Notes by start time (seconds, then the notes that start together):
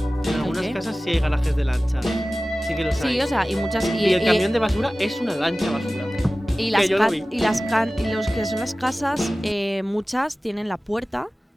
Already playing: B1 D4 F#4 G4 B4
0.24 A1, snare, closed hi-hat
0.54 closed hi-hat
0.84 closed hi-hat
1.13 B1 D4 F#4 A4 C#5, kick, closed hi-hat
1.43 closed hi-hat
1.73 closed hi-hat
2.01 C#2, snare, closed hi-hat
2.08 E5
2.32 closed hi-hat
2.62 closed hi-hat
2.91 D2, kick, closed hi-hat
2.96 B4
3.20 closed hi-hat
3.27 B4
3.51 closed hi-hat
3.57 E5
3.80 E2, snare, closed hi-hat
4.10 closed hi-hat
4.40 closed hi-hat
4.45 D5
4.69 F#2 C#4 D4 F#4 A4, kick, closed hi-hat
4.73 B4
4.99 closed hi-hat
5.05 B4
5.30 closed hi-hat
5.59 G2, snare, closed hi-hat
5.88 closed hi-hat
6.19 kick, closed hi-hat
6.48 A2, kick, closed hi-hat
6.79 closed hi-hat
7.08 closed hi-hat
7.38 G2, snare, closed hi-hat
7.42 E5
7.68 closed hi-hat
7.75 D5
7.98 kick, closed hi-hat
8.04 E5
8.27 F#2 C#4 E4 A4 A#4, kick, closed hi-hat
8.32 E5
8.57 closed hi-hat
8.86 closed hi-hat
9.16 E2, snare, closed hi-hat
9.45 closed hi-hat